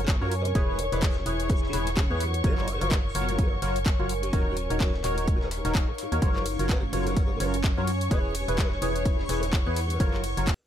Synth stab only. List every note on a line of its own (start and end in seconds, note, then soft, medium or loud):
0.22 0.35 F#3 medium
0.22 0.35 F4 medium
0.22 0.35 F#4 medium
0.22 0.35 A#4 medium
0.22 0.35 C#5 loud
0.55 0.79 E3 loud
0.55 0.79 E4 loud
0.55 0.79 G#4 medium
0.55 0.79 B4 medium
0.55 0.79 C#5 loud
0.92 1.16 E3 medium
0.92 1.16 E4 medium
0.92 1.16 G#4 medium
0.92 1.16 B4 medium
0.92 1.16 C#5 medium
1.26 1.71 E3 medium
1.26 1.71 E4 medium
1.26 1.71 G#4 medium
1.26 1.71 B4 medium
1.26 1.71 C#5 medium
1.73 1.89 E3 medium
1.73 1.89 E4 medium
1.73 1.89 G#4 medium
1.73 1.89 B4 medium
1.73 1.89 C#5 medium
2.11 2.24 E3 medium
2.11 2.24 E4 medium
2.11 2.24 G#4 medium
2.11 2.24 B4 medium
2.11 2.24 C#5 loud
2.44 2.67 F#3 loud
2.44 2.67 F4 medium
2.44 2.68 F#4 medium
2.44 2.67 A#4 medium
2.44 2.67 C#5 loud
2.81 3.05 F#3 medium
2.81 3.05 F4 medium
2.81 3.05 F#4 medium
2.81 3.05 A#4 medium
2.81 3.05 C#5 medium
3.15 3.60 F#3 medium
3.15 3.60 F4 medium
3.15 3.60 F#4 medium
3.15 3.60 A#4 medium
3.15 3.60 C#5 loud
3.62 3.78 F#3 medium
3.62 3.78 F4 medium
3.62 3.78 F#4 medium
3.62 3.78 A#4 medium
3.62 3.78 C#5 loud
3.99 4.13 F#3 loud
3.99 4.13 F4 medium
3.99 4.13 F#4 medium
3.99 4.13 A#4 medium
3.99 4.13 C#5 loud
4.33 4.56 D#3 loud
4.33 4.56 D#4 medium
4.33 4.56 F#4 medium
4.33 4.56 A#4 medium
4.33 4.56 C#5 loud
4.70 4.94 D#3 medium
4.70 4.94 D#4 medium
4.70 4.94 F#4 medium
4.70 4.94 A#4 medium
4.70 4.94 C#5 medium
5.04 5.49 D#3 medium
5.04 5.49 D#4 medium
5.04 5.49 F#4 medium
5.04 5.49 A#4 medium
5.04 5.49 C#5 loud
5.65 5.88 D#3 medium
5.65 5.88 D#4 medium
5.65 5.88 F#4 medium
5.65 5.88 A#4 medium
5.65 5.88 C#5 loud
6.12 6.21 D#4 medium
6.12 6.21 F#4 medium
6.12 6.21 A#4 medium
6.12 6.21 C#5 medium
6.22 6.45 F#3 loud
6.22 6.45 F4 medium
6.22 6.45 F#4 loud
6.22 6.45 A#4 medium
6.22 6.45 C#5 loud
6.59 6.83 F#3 medium
6.59 6.83 F4 medium
6.59 6.83 F#4 medium
6.59 6.83 A#4 medium
6.59 6.83 C#5 medium
6.93 7.38 F#3 medium
6.93 7.38 F4 medium
6.93 7.38 F#4 medium
6.93 7.38 A#4 medium
6.93 7.38 C#5 loud
7.40 7.56 F#3 medium
7.40 7.56 F4 medium
7.40 7.56 F#4 medium
7.40 7.56 A#4 medium
7.40 7.56 C#5 loud
7.77 7.91 F#3 loud
7.77 7.91 F4 medium
7.77 7.91 F#4 medium
7.77 7.91 A#4 medium
7.77 7.91 C#5 loud
8.11 8.34 E3 loud
8.11 8.34 E4 medium
8.11 8.34 G#4 loud
8.11 8.34 B4 medium
8.11 8.34 C#5 loud
8.48 8.72 E3 medium
8.48 8.72 E4 medium
8.48 8.72 G#4 medium
8.48 8.72 B4 medium
8.48 8.72 C#5 medium
8.82 9.27 E3 medium
8.82 9.27 E4 medium
8.82 9.27 G#4 medium
8.82 9.27 B4 medium
8.82 9.27 C#5 medium
9.29 9.45 E3 medium
9.29 9.45 E4 medium
9.29 9.45 G#4 medium
9.29 9.45 B4 medium
9.29 9.45 C#5 loud
9.66 9.80 E3 medium
9.66 9.80 E4 medium
9.66 9.80 G#4 medium
9.66 9.80 B4 medium
9.66 9.80 C#5 loud
10.00 10.23 F#3 loud
10.00 10.23 F4 medium
10.00 10.23 F#4 medium
10.00 10.23 A#4 medium
10.00 10.23 C#5 loud
10.37 10.54 F#3 medium
10.37 10.54 F4 medium
10.37 10.54 F#4 medium
10.37 10.54 A#4 medium
10.37 10.54 C#5 medium